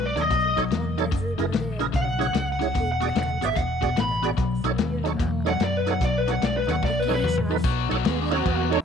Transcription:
Already playing: fingered electric bass B1, overdriven electric guitar B2 G#3
0.06 lead electric guitar D5
0.15 fingered electric bass D#2, overdriven electric guitar B2 F#3, tonewheel organ D#4 A4 C#5, snare, closed hi-hat
0.21 lead electric guitar D#5
0.30 fingered electric bass B1, overdriven electric guitar B2 F#3, kick, snare, closed hi-hat
0.56 overdriven electric guitar B2 F#3, tonewheel organ D#4 A4 C#5, kick, snare, closed hi-hat
0.71 fingered electric bass E2, overdriven electric guitar B2 F#3, snare, closed hi-hat
0.98 overdriven electric guitar B2 F#3, tonewheel organ D#4 A4 C#5, snare, closed hi-hat
1.11 fingered electric bass F#1, overdriven electric guitar F#2 C#3, kick, snare, closed hi-hat
1.38 fingered electric bass F#1, overdriven electric guitar F#2 C#3, tonewheel organ E4 G#4 A#4, snare, closed hi-hat
1.52 fingered electric bass A#1, overdriven electric guitar F#2 D#3, snare, closed hi-hat
1.79 overdriven electric guitar F#2 C#3, tonewheel organ E4 G#4 A#4, snare, closed hi-hat
1.92 fingered electric bass B1, overdriven electric guitar F#2 C#3, lead electric guitar F#5, kick, snare, closed hi-hat
2.18 overdriven electric guitar F#2 C#3, tonewheel organ E4 G#4 C#5, snare, closed hi-hat
2.33 fingered electric bass C#2, overdriven electric guitar F#2 C#3, snare, closed hi-hat
2.52 lead electric guitar F#5
2.59 overdriven electric guitar F#2 C#3, tonewheel organ E4 G#4 C#5, snare, closed hi-hat
2.74 fingered electric bass E1, overdriven electric guitar E2 B2, kick, snare, closed hi-hat
2.92 lead electric guitar F#5
3.00 overdriven electric guitar E2 B2, tonewheel organ F#4 G#4 D5, snare, closed hi-hat
3.15 fingered electric bass E1, overdriven electric guitar E2 C#3, lead electric guitar F#5, snare, closed hi-hat
3.41 fingered electric bass G#1, overdriven electric guitar E2 B2, tonewheel organ F#4 G#4 D5, snare, closed hi-hat
3.46 lead electric guitar E5
3.55 fingered electric bass E1, overdriven electric guitar E2 B2, lead electric guitar F#5, kick, snare, closed hi-hat
3.81 overdriven electric guitar E2 B2, tonewheel organ F#4 G#4 D5, kick, snare, closed hi-hat
3.96 fingered electric bass A1, overdriven electric guitar E2 B2, snare, closed hi-hat
4.00 lead electric guitar B5
4.23 overdriven electric guitar E2 B2, tonewheel organ F#4 G#4 D5, snare, closed hi-hat
4.37 fingered electric bass B1, overdriven electric guitar B2 F#3, kick, snare, closed hi-hat
4.64 fingered electric bass B1, overdriven electric guitar B2 F#3, tonewheel organ D#4 A4 C#5, snare, closed hi-hat
4.78 fingered electric bass D#2, overdriven electric guitar B2 G#3, snare, closed hi-hat
5.04 overdriven electric guitar B2 F#3, tonewheel organ D#4 A4 C#5, snare, closed hi-hat
5.19 fingered electric bass E2, overdriven electric guitar B2 F#3, kick, snare, closed hi-hat
5.45 overdriven electric guitar B2 F#3, tonewheel organ D#4 A4 C#5, snare, closed hi-hat
5.49 lead electric guitar F#5
5.60 fingered electric bass F#2, overdriven electric guitar B2 F#3, snare, closed hi-hat
5.64 lead electric guitar D5
5.77 lead electric guitar B4
5.86 overdriven electric guitar B2 F#3, tonewheel organ D#4 A4 C#5, snare, closed hi-hat
5.91 lead electric guitar F#5
6.01 fingered electric bass B1, overdriven electric guitar B2 F#3, lead electric guitar D5, kick, snare, closed hi-hat
6.18 lead electric guitar B4
6.27 overdriven electric guitar B2 F#3, tonewheel organ D#4 A4 C#5, lead electric guitar F#5, snare, closed hi-hat
6.42 fingered electric bass B1, overdriven electric guitar B2 G#3, lead electric guitar D5, snare, closed hi-hat
6.57 lead electric guitar B4
6.67 fingered electric bass D#2, overdriven electric guitar B2 F#3, tonewheel organ D#4 A4 C#5, lead electric guitar F#5, snare, closed hi-hat
6.83 fingered electric bass B1, overdriven electric guitar B2 F#3, lead electric guitar D5, kick, snare
7.00 lead electric guitar B4
7.07 overdriven electric guitar B2 F#3, tonewheel organ D#4 A4 C#5, high tom
7.14 lead electric guitar B4
7.23 fingered electric bass E2, overdriven electric guitar B2 F#3, mid tom
7.38 mid tom
7.49 overdriven electric guitar B2 F#3, tonewheel organ D#4 A4 B4
7.64 fingered electric bass B1, overdriven electric guitar B2 F#3, kick, snare, ride
7.89 fingered electric bass B1, overdriven electric guitar B2 F#3, tonewheel organ D#4 A4 C#5, snare, ride
8.05 fingered electric bass D#2, overdriven electric guitar B2 G#3, tonewheel organ B3, snare, ride
8.22 tonewheel organ D4
8.30 overdriven electric guitar B2 F#3, tonewheel organ D#4 F4 A4 C#5, snare, ride
8.35 tonewheel organ F#4
8.45 fingered electric bass E2, overdriven electric guitar B2 F#3, kick, snare, ride
8.70 overdriven electric guitar B2 F#3, tonewheel organ D#4 A4 C#5, snare, ride
8.77 tonewheel organ D4

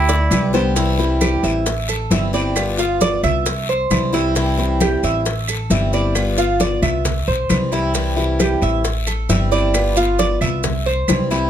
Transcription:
Already playing: upright bass D2, muted trumpet E4
0.09 cuban tres D5, high bongo, high conga, maracas
0.31 upright bass C2, steel-string acoustic guitar D3 G3 B3 G4, low bongo, high conga, short guiro, claves, maracas
0.53 steel-string acoustic guitar D3 G3 B3 G4, cuban tres C5, low bongo, high conga, short guiro, maracas
0.76 steel-string acoustic guitar C3 E3 G3 C4 E4, cuban tres E4, high bongo, high conga, long guiro, maracas
0.98 steel-string acoustic guitar E3 G3 C4 E4, high bongo, high conga
1.21 cuban tres G4, high bongo, high conga, short guiro, claves, maracas
1.43 upright bass A1, cuban tres E5, high conga, short guiro, maracas
1.66 muted steel-string acoustic guitar stroke, high bongo, high conga, long guiro, maracas
1.89 cuban tres A4, high bongo, high conga, claves, maracas
2.10 upright bass G1, steel-string acoustic guitar E3 G3 C4 E4, cuban tres E5, high bongo, low bongo, high conga, short guiro, maracas
2.33 steel-string acoustic guitar G3 C4 E4, cuban tres D5, high bongo, short guiro, maracas
2.55 steel-string acoustic guitar G3 B3 F4, high bongo, high conga, long guiro, claves, maracas
2.78 steel-string acoustic guitar B3 F4, cuban tres F4, high bongo, high conga, maracas
3.01 cuban tres D5, high bongo, high conga, short guiro, maracas
3.23 upright bass C2, cuban tres E5, high conga, low conga, short guiro, claves, maracas
3.46 muted steel-string acoustic guitar stroke, high bongo, high conga, long guiro, maracas
3.69 cuban tres C5, high bongo, high conga
3.90 upright bass C2, steel-string acoustic guitar E3 G3 C4 E4, high bongo, low bongo, high conga, short guiro, claves, maracas
4.13 steel-string acoustic guitar E3 G3 C4 E4, cuban tres E4, high bongo, short guiro, maracas
4.35 steel-string acoustic guitar C3 E3 G3 C4 E4, cuban tres E4, high bongo, high conga, long guiro, maracas
4.58 steel-string acoustic guitar E3 G3 C4 E4, high bongo, high conga
4.80 cuban tres G4, high bongo, high conga, short guiro, claves, maracas
5.03 upright bass A1, cuban tres E5, high conga, short guiro, maracas
5.25 muted steel-string acoustic guitar stroke, high bongo, high conga, long guiro, maracas
5.48 cuban tres A4, high bongo, high conga, claves, maracas
5.70 upright bass G1, steel-string acoustic guitar E3 G3 C4 E4, cuban tres E5, high bongo, low bongo, high conga, short guiro, maracas
5.93 steel-string acoustic guitar G3 C4 E4, cuban tres D5, high bongo, short guiro, maracas
6.15 steel-string acoustic guitar G3 B3 F4, high bongo, high conga, long guiro, claves, maracas
6.37 steel-string acoustic guitar B3 F4, cuban tres F4, high bongo, high conga, maracas
6.60 cuban tres D5, high bongo, high conga, short guiro, maracas
6.82 upright bass C2, cuban tres E5, high conga, low conga, short guiro, claves, maracas
7.05 muted steel-string acoustic guitar stroke, high bongo, high conga, low conga, long guiro, maracas
7.27 upright bass B1, cuban tres C5, high bongo, high conga
7.49 upright bass C2, steel-string acoustic guitar E3 G3 C4 E4, high bongo, low bongo, high conga, short guiro, claves, maracas
7.72 steel-string acoustic guitar E3 G3 C4 E4, cuban tres E4, high bongo, high conga, short guiro, maracas
7.94 steel-string acoustic guitar C3 E3 G3 C4 E4, cuban tres E4, high bongo, high conga, long guiro, maracas
8.16 steel-string acoustic guitar E3 G3 C4 E4, high bongo, high conga
8.39 cuban tres G4, high bongo, high conga, short guiro, claves, maracas
8.62 upright bass A1, cuban tres E5, high conga, short guiro, maracas
8.84 muted steel-string acoustic guitar stroke, high bongo, high conga, long guiro, maracas
9.07 cuban tres A4, high bongo, high conga, claves, maracas
9.29 upright bass G1, steel-string acoustic guitar E3 G3 C4 E4, cuban tres E5, high bongo, low bongo, high conga, short guiro, maracas
9.51 steel-string acoustic guitar G3 C4 E4, cuban tres D5, high bongo, short guiro, maracas
9.74 steel-string acoustic guitar G3 B3 F4, high bongo, high conga, long guiro, claves, maracas
9.96 steel-string acoustic guitar B3 F4, cuban tres F4, high bongo, high conga, maracas
10.19 cuban tres D5, high bongo, high conga, short guiro, maracas
10.41 upright bass C2, cuban tres E5, high conga, low conga, short guiro, claves, maracas
10.63 muted steel-string acoustic guitar stroke, high bongo, high conga, low conga, long guiro, maracas
10.86 cuban tres C5, high bongo, high conga
11.08 upright bass C2, steel-string acoustic guitar E3 G3 C4 E4, high bongo, low bongo, high conga, short guiro, claves, maracas
11.30 steel-string acoustic guitar E3 G3 C4 E4, cuban tres E4, high bongo, high conga, short guiro, maracas

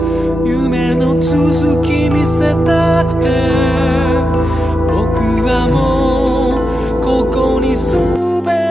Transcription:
Already playing: synth drone A1 E2, analog synth pad E4 G#4 B4
2.23 analog synth pad E3
3.48 analog synth pad D4
4.60 analog synth pad G4
6.49 analog synth pad A4

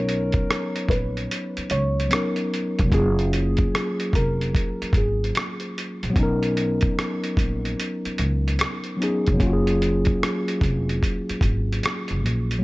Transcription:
Already playing: upright bass B1, tine electric piano F#3 B3 C#4 D#4 C#5, felt piano A#4
0.09 closed hi-hat
0.32 kick, closed hi-hat
0.51 cross-stick, closed hi-hat
0.76 closed hi-hat
0.89 upright bass A#1, felt piano B4, kick, closed hi-hat
1.17 closed hi-hat
1.31 closed hi-hat
1.57 muted upright bass stroke, closed hi-hat
1.70 upright bass C#2, felt piano C#5, closed hi-hat
2.00 closed hi-hat
2.08 tine electric piano F#3 B3 C#4, closed hi-hat
2.13 tine electric piano D#4 A#4, cross-stick
2.36 closed hi-hat
2.54 closed hi-hat
2.79 upright bass F1, kick, closed hi-hat
2.86 tine electric piano F#3 A#3
2.92 upright bass F#1, tine electric piano C#4 F4, felt piano G#4, kick, closed hi-hat
2.99 tine electric piano G#4
3.19 closed hi-hat
3.33 closed hi-hat
3.57 kick, closed hi-hat
3.75 cross-stick, closed hi-hat
4.00 closed hi-hat
4.13 upright bass F1, felt piano A#4, kick, closed hi-hat
4.41 closed hi-hat
4.55 kick, closed hi-hat
4.82 muted upright bass stroke, closed hi-hat
4.93 upright bass G#1, kick, closed hi-hat
4.97 felt piano G#4
5.24 closed hi-hat
5.35 cross-stick, closed hi-hat
5.60 closed hi-hat
5.78 closed hi-hat
6.03 upright bass A#1, closed hi-hat
6.10 tine electric piano F#3 B3
6.16 upright bass B1, tine electric piano C#4 D#4, kick, closed hi-hat
6.23 tine electric piano A#4
6.43 closed hi-hat
6.57 closed hi-hat
6.81 kick, closed hi-hat
6.99 cross-stick, closed hi-hat
7.24 closed hi-hat
7.37 upright bass A#1, kick, closed hi-hat
7.65 closed hi-hat
7.80 closed hi-hat
8.05 muted upright bass stroke, closed hi-hat
8.18 upright bass C#2, closed hi-hat
8.48 closed hi-hat
8.59 cross-stick, closed hi-hat
8.84 closed hi-hat
8.97 tine electric piano F#3 B3 C#4
9.02 tine electric piano D#4 G#4, closed hi-hat
9.26 upright bass F1, kick, closed hi-hat
9.34 tine electric piano F#3 A#3
9.40 upright bass F#1, tine electric piano C#4 F4, kick, closed hi-hat
9.47 tine electric piano F#4
9.53 tine electric piano G#4
9.67 closed hi-hat
9.82 closed hi-hat
10.05 kick, closed hi-hat
10.23 cross-stick, closed hi-hat
10.48 closed hi-hat
10.61 upright bass F1, kick, closed hi-hat
10.89 closed hi-hat
11.03 kick, closed hi-hat
11.29 muted upright bass stroke, closed hi-hat
11.41 upright bass G#1, kick, closed hi-hat
11.72 closed hi-hat
11.83 cross-stick, closed hi-hat
12.08 upright bass F#1, closed hi-hat
12.24 upright bass A#1, closed hi-hat
12.51 closed hi-hat
12.59 tine electric piano F#3

